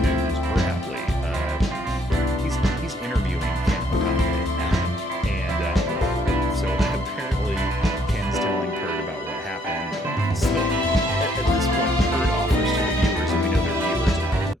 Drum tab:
CC |----------------|----------------|----------------|----------------|
HH |xxxx-xxxxxxx-xox|xxxx-xxxxxxx-xox|xxxx-xxxxxxx-xox|xxxx-xxxxxxx-xox|
SD |----o-------o-o-|----o-------o---|----o-------o-o-|----o-------o---|
T1 |----------------|----------------|----------------|----------------|
T2 |----------------|----------------|----------------|----------------|
FT |----------------|----------------|----------------|----------------|
BD |o---o---o---o---|o---o---o---o-o-|o---o---o---o-o-|o---o---o---o-o-|

CC |----------------|x---------------|----------------|
HH |----------------|-xxx-xxxxxxx-xox|xxxx-xxxxxxx-xox|
SD |------------o---|----o-------o-o-|----o-------o---|
T1 |-------------o--|----------------|----------------|
T2 |--------------o-|----------------|----------------|
FT |---------------o|----------------|----------------|
BD |----------------|o---o---o---o-o-|o---o---o---o-o-|